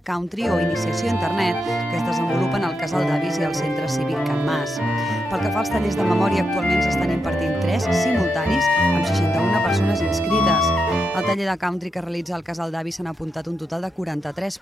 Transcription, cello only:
0.44 0.73 F2 medium
0.74 1.05 A2 medium
1.06 1.14 G2 medium
1.38 1.67 A2 medium
1.68 2.00 A#2 medium
1.99 2.30 A#3 medium
2.30 2.61 C3 medium
2.61 2.69 E3 medium
2.92 3.23 D3 medium
3.24 3.54 E3 medium
3.55 3.63 D3 medium
3.85 4.15 C3 medium
4.16 4.46 D3 medium
4.47 4.55 C3 medium
4.78 5.08 A#2 medium
5.09 5.17 A2 medium
5.40 5.48 G2 medium
5.70 6.00 D2 medium
6.01 6.30 A2 medium
6.31 6.39 F2 medium
6.62 6.94 D2 medium
6.93 7.23 C2 medium
7.24 7.54 E2 medium
7.54 7.84 G2 medium
7.85 7.93 F2 medium
8.15 8.23 E2 medium
8.46 8.54 D2 medium
8.76 9.06 F2 medium
9.07 9.37 G2 medium
9.38 9.68 A#2 medium
9.68 9.98 G2 medium
9.99 10.29 E2 medium
10.29 10.60 C#2 medium
10.60 10.90 E2 medium
10.91 10.99 F2 medium
11.23 11.36 A2 medium

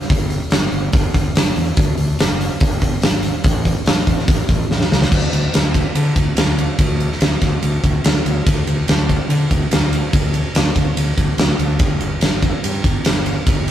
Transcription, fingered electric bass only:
0.10 0.39 G1 medium
0.53 0.67 G1 medium
0.73 0.87 G1 medium
0.94 1.08 G1 medium
1.14 1.29 G1 medium
1.35 1.50 G1 medium
1.56 1.70 E2 medium
1.77 1.91 D2 medium
1.98 2.12 D2 medium
2.19 2.48 F#1 medium
2.61 2.75 G1 medium
2.82 2.96 G1 medium
3.02 3.31 G#1 medium
3.44 3.73 A1 medium
3.87 4.01 A1 medium
4.07 4.21 A1 medium
4.28 4.42 A1 medium
4.49 4.63 A1 medium
4.70 4.84 A1 medium
4.91 5.05 C#2 medium
5.12 5.26 D2 medium
5.33 5.47 D2 medium
5.54 5.82 D2 medium
5.95 6.09 D3 medium
6.15 6.30 D2 medium
6.37 6.66 D2 medium
6.78 7.07 D2 medium
7.22 7.36 D2 medium
7.41 7.56 D2 medium
7.63 7.77 D2 medium
7.84 7.98 D2 medium
8.05 8.19 D2 medium
8.25 8.40 D2 medium
8.46 8.61 D2 medium
8.68 8.82 D2 medium
8.88 9.17 D2 medium
9.29 9.44 D3 medium
9.51 9.65 D2 medium
9.72 10.00 D2 medium
10.13 10.42 D2 medium
10.55 10.70 D2 medium
10.75 10.90 D2 medium
10.97 11.11 D2 medium
11.17 11.32 D2 medium
11.38 11.53 D2 medium
11.59 11.81 D2 medium
11.80 11.94 G1 medium
12.01 12.15 G1 medium
12.22 12.51 G1 medium
12.64 12.78 G2 medium
12.84 12.99 G1 medium
13.06 13.35 G1 medium
13.46 13.70 G1 medium

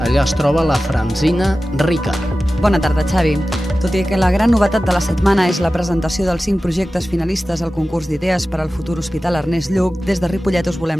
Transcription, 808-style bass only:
0.06 0.74 B1 loud
0.75 2.05 B1 medium
2.06 2.30 B1 loud
2.31 2.65 B1 loud
2.66 2.82 A1 loud
2.83 3.52 B1 loud
3.53 4.82 B1 medium
4.83 5.08 B1 loud
5.09 5.26 B1 loud
5.61 6.98 B1 medium
6.99 8.36 B1 medium
8.38 9.75 B1 medium
9.77 10.86 B1 medium

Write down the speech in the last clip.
Allà es troba la Franzina Ricard. Bona tarda, Xavi. Tot i que la gran novetat de la setmana és la presentació dels cinc projectes finalistes al concurs d'idees per al futur hospital Ernest Lluc, des de Ripollet us volem